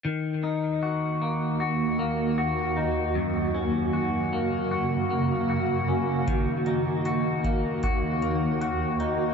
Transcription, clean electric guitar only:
\new Staff \with { instrumentName = "Clean electric guitar" } { \time 4/4 \key dis \minor \tempo 4 = 77 dis8 dis'8 fis'8 ais8 fis'8 ais8 fis'8 dis'8 | fis,8 cis'8 fis'8 ais8 fis'8 ais8 fis'8 cis'8 | dis8 dis'8 fis'8 ais8 fis'8 ais8 fis'8 dis'8 | }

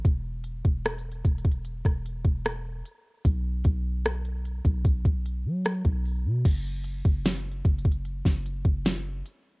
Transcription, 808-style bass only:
\new Staff \with { instrumentName = "808-style bass" } { \clef bass \time 4/4 \key b \mixolydian \tempo 4 = 75 e,,8. e,,8. e,,8. e,,8 e,,8. r8 | b,,8 b,,4~ b,,16 b,,4 fis8 b,,8 b,16 | fis,,8. fis,,8. fis,,8. fis,,8 fis,,8. r8 | }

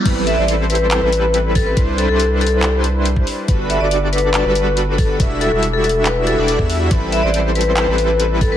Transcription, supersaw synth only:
\new Staff \with { instrumentName = "Supersaw synth" } { \time 4/4 \key a \dorian \tempo 4 = 140 <g c' e' a' b'>8. <g c' e' a' c''>4. <g c' e' a' b'>4.~ <g c' e' a' b'>16 | <g d' e' b' c''>8. <g d' e' b' c''>2~ <g d' e' b' c''>8. r8 | <g d' fis' a' b'>8. <g d' fis' a' d''>4. <g d' fis' a' b'>4.~ <g d' fis' a' b'>16 | <g d' e' fis' e''>8. <g d' e' fis' e''>2 <g d' e' fis' d''>8 <g d' e' fis' e''>8. |
<g c' e' a' b'>8. <g c' e' a' c''>4. <g c' e' a' b'>4.~ <g c' e' a' b'>16 | }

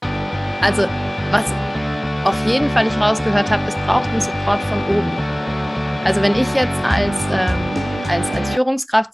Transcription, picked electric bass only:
\new Staff \with { instrumentName = "Picked electric bass" } { \clef bass \time 6/8 \key g \major \tempo 4. = 70 g,,8 g,,8 g,,8 g,,8 g,,8 cis,8 | d,8 d,8 d,8 d,8 d,8 d,8 | g,,8 g,,8 g,,8 g,,8 g,,8 e,8 | d,8 d,8 d,8 d,8 d,8 fis,,8 |
g,,8 g,,8 g,,8 g,,8 g,,8 cis,8 | }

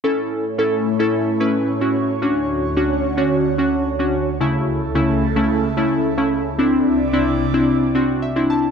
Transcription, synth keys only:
\new Staff \with { instrumentName = "Synth keys" } { \time 4/4 \key a \major \tempo 4 = 110 << { r1 | r1 | r1 | r2. e''8 a''8 | } \\ { <cis' e' a'>8. r16 <cis' e' a'>8 r16 <cis' e' a'>8 r16 <cis' e' b'>8 r16 <cis' e' fis'>8 r16 | <cis' d' fis'>8. r16 <cis' d' fis'>8 r16 <cis' d' fis'>8 r16 <cis' d' fis'>8 r16 <cis' d' fis'>8 r16 | <cis a cis' e'>8. r16 <cis a cis' e'>8 r16 <cis a cis' e'>8 r16 <cis a cis' e'>8 r16 <cis a cis' e'>8 r16 | <c' d' e'>8. r16 <c' d' e'>8 r16 <c' d' e'>8 r16 <c' d' fis'>8 r16 <c' d' e'>8 r16 | } >> }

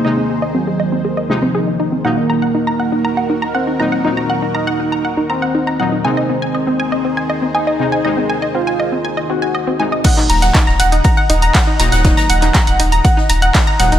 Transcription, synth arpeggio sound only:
\new Staff \with { instrumentName = "Synth arpeggio sound" } { \time 4/4 \key ees \dorian \tempo 4 = 120 ees''16 c'16 aes'16 ees''16 c'16 aes'16 ees''16 c'16 aes'16 ees''16 ees'16 c'16 aes'16 ees'16 ees'16 c'16 | ges''16 ees'16 bes''16 ges''16 ees'16 bes''16 ges''16 ees'16 bes''16 ges''16 ees'16 bes''16 ges''16 ees'16 bes''16 ges''16 | ees'16 bes''16 ges''16 ees'16 bes''16 ges''16 ees'16 bes''16 ges''16 ees'16 bes''16 ges''16 ees'16 bes''16 ges''16 ees'16 | aes''16 ees''16 c'16 aes''16 ees''16 c'16 aes''16 ees''16 c'16 aes''16 ees''16 c'16 aes''16 ees''16 c'16 aes''16 |
ees''16 c'16 aes''16 ees''16 c'16 aes''16 ees''16 c'16 aes''16 ees''16 c'16 aes''16 ees''16 c'16 aes''16 ees''16 | <ges'' ges'''>16 <ees' ees''>16 <bes'' bes'''>16 <ges'' ges'''>16 <ees' ees''>16 <bes'' bes'''>16 <ges'' ges'''>16 <ees' ees''>16 <bes'' bes'''>16 <ges'' ges'''>16 <ees' ees''>16 <bes'' bes'''>16 <ges'' ges'''>16 <ees' ees''>16 <bes'' bes'''>16 <ges'' ges'''>16 | <ees' ees''>16 <bes'' bes'''>16 <ges'' ges'''>16 <ees' ees''>16 <bes'' bes'''>16 <ges'' ges'''>16 <ees' ees''>16 <bes'' bes'''>16 <ges'' ges'''>16 <ees' ees''>16 <bes'' bes'''>16 <ges'' ges'''>16 <ees' ees''>16 <bes'' bes'''>16 <ges'' ges'''>16 <ees' ees''>16 | }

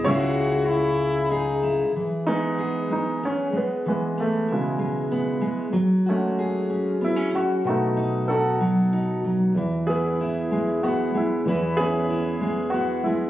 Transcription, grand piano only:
<<
  \new Staff \with { instrumentName = "Grand piano" } { \time 3/4 \key cis \minor \tempo 4 = 95 cis''2 r4 | r8 dis'4 dis'8 cis'8 b8 | b8 a8 gis4. r8 | r8 cis'4. e'8 fis'8 |
fis'4 a'4. r8 | r8 gis'4. fis'8 e'8 | r8 gis'4. fis'8 e'8 | }
  \new Staff \with { instrumentName = "Grand piano" } { \time 3/4 \key cis \minor e'2 r4 | r8 <gis b>4. r4 | gis4 <b, cis>4. r8 | r8 <gis a>4. r4 |
<a dis'>4 <dis' fis'>4. r8 | r8 <b e'>4. r4 | r8 <b cis'>4. r4 | }
>>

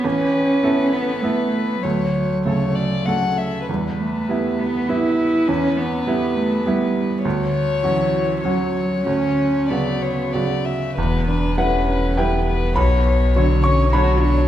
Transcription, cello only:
\new Staff \with { instrumentName = "Cello" } { \time 3/4 \key e \dorian \tempo 4 = 100 cis'4. b8 a4 | fis2~ fis8 r8 | g8 a4 b8 e'4 | cis'8 b4 a8 g4 |
r4 e4 fis4 | cis'4 b4. r8 | b8 d'8 cis'4 b4~ | b4 d'8 cis'8 fis'8 d'8 | }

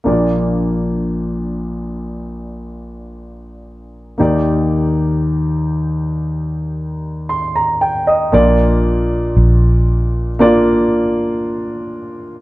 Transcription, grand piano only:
<<
  \new Staff \with { instrumentName = "Grand piano" } { \time 4/4 \key bes \major \tempo 4 = 58 << { r1 | r2. c'''16 bes''16 g''16 ees''16~ | ees''16 r2. r8. | } \\ { <bes d' f' d''>1 | <bes ees' g' d''>1 | <bes d' f' d''>2 <bes d' f' d''>2 | } >> }
  \new Staff \with { instrumentName = "Grand piano" } { \clef bass \time 4/4 \key bes \major <bes,, bes,>1 | <ees, ees>1 | bes,4. r2 r8 | }
>>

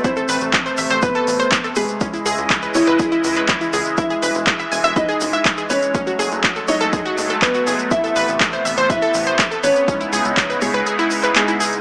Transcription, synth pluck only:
\new Staff \with { instrumentName = "Synth pluck" } { \time 4/4 \key a \lydian \tempo 4 = 122 e'16 a'16 b'16 r8 c''16 e''16 c''16 b'16 a'16 r16 c''16 r16 a'16 b'16 r16 | cis'16 e'16 gis'16 r8 b'16 cis''16 b'16 gis'16 e'16 r16 b'16 r16 e'16 gis'16 r16 | e'16 gis'16 b'16 r8 e''16 gis''16 e''16 b'16 gis'16 r16 e''16 r16 gis'16 b'16 r16 | cis'16 fis'16 gis'16 r8 a'16 cis''16 a'16 gis'16 fis'16 r16 a'16 r16 fis'16 gis'16 r16 |
e'16 a'16 b'16 r8 c''16 e''16 c''16 b'16 a'16 r16 c''16 r16 a'16 b'16 r16 | cis'16 e'16 gis'16 r8 b'16 cis''16 b'16 gis'16 e'16 r16 b'16 r16 e'16 gis'16 r16 | }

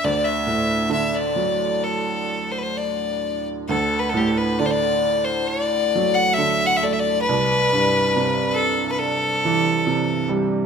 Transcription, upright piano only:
\new Staff \with { instrumentName = "Upright piano" } { \clef bass \time 4/4 \key d \mixolydian \tempo 4 = 68 d,8 a,8 d8 fis2 r8 | d,8 a,8 d4. fis8 d8 a8 | c,8 g,8 c4. e8 c8 g8 | }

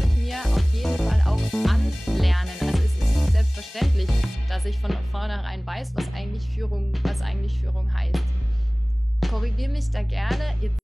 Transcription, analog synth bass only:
\new Staff \with { instrumentName = "Analog synth bass" } { \clef bass \time 4/4 \key d \major \tempo 4 = 111 a,,16 r8 a,,16 r8 e,16 a,,16 a,,16 a,,8 a,8. a,,16 a,,16 | d,16 r8 d,16 r8 a,,16 d,16 r4. a,,16 r16 | b,,1~ | b,,2.~ b,,8 a,,8~ |
a,,1 | }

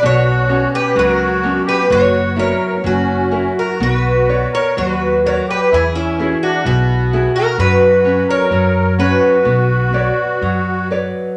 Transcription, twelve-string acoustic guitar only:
\new Staff \with { instrumentName = "Twelve-string acoustic guitar" } { \time 2/4 \key b \minor \tempo 4 = 64 cis''8. b'16 ais'8. b'16 | cis''8 cis''8 fis'8. ais'16 | b'8. cis''16 b'8 ais'16 b'16 | gis'16 e'8 fis'16 fis'8. ais'16 |
b'8. cis''8. b'8~ | b'4. r8 | }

